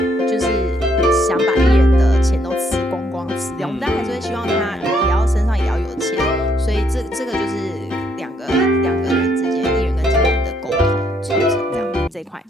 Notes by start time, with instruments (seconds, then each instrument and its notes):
Already playing: ukulele C4 F4 A4 C5, felt piano C4, resonator guitar played with a steel bar F4 A4
0.19 ukulele C4 F4 C5
0.40 upright bass C2, ukulele C4 F4 A4 C5, felt piano A4, resonator guitar played with a steel bar C5 F5
0.80 felt piano G4, resonator guitar played with a steel bar C5 E5
0.97 ukulele C4 F4 A4 C5, felt piano F4
1.03 resonator guitar played with a steel bar A4 D5
1.35 felt piano E4, resonator guitar played with a steel bar A4
1.39 resonator guitar played with a steel bar C5
1.55 upright bass C2, felt piano C4, ukulele C4 F4 G4 C5
1.59 resonator guitar played with a steel bar C4 G4
1.92 ukulele C4 F4 C5
2.12 ukulele C4 F4 G4 C5
2.50 ukulele C4 F4 C5
2.71 upright bass G2, ukulele C4 F4 G4 C5
3.28 ukulele C4 F4 G4 C5
3.86 upright bass F2, ukulele C4 F4 G4 A4
4.23 ukulele C4 F4 A4
4.43 ukulele C4 F4 G4 A4, felt piano G4
4.48 resonator guitar played with a steel bar C5 E5
4.80 ukulele C4 F4 A4, felt piano F4, resonator guitar played with a steel bar A#4
4.86 resonator guitar played with a steel bar D5
5.01 upright bass C2, ukulele C4 F4 G4
5.58 ukulele C4 F4 G4 A4
5.66 resonator guitar played with a steel bar C5
5.97 felt piano E4, resonator guitar played with a steel bar A4 C5
6.16 upright bass C2, ukulele C4 E4 G4 A#4, felt piano G4, resonator guitar played with a steel bar C5 E5
6.74 ukulele C4 E4 G4 A#4
7.12 ukulele C4 E4 A#4
7.33 upright bass G2, ukulele C4 E4 G4 A#4
7.90 ukulele C4 E4 G4 A#4
8.48 upright bass F2, ukulele C4 F4 G4 A4, felt piano C4, resonator guitar played with a steel bar C4
8.52 resonator guitar played with a steel bar G4
8.85 ukulele C4 F4 A4
9.06 ukulele C4 F4 G4 A4, felt piano C4, resonator guitar played with a steel bar F4
9.10 resonator guitar played with a steel bar A4
9.44 ukulele C4 F4 A4
9.63 upright bass C2, ukulele C4 F4 G4 A4, felt piano A4, resonator guitar played with a steel bar C5 F5
10.03 felt piano G4, resonator guitar played with a steel bar C5 E5
10.12 felt piano A4, resonator guitar played with a steel bar D5 F5
10.20 ukulele C4 F4 G4 A4, felt piano C5
10.25 resonator guitar played with a steel bar C5 G5
10.69 felt piano B4, resonator guitar played with a steel bar D5 F5
10.79 upright bass G2, ukulele D4 F4 G4 B4
11.28 felt piano G4, resonator guitar played with a steel bar C5 E5
11.35 ukulele D4 F4 G4 B4, felt piano F4
11.40 resonator guitar played with a steel bar B4 D5
11.72 ukulele D4 F4 B4
11.94 upright bass D2, ukulele D4 F4 G4 B4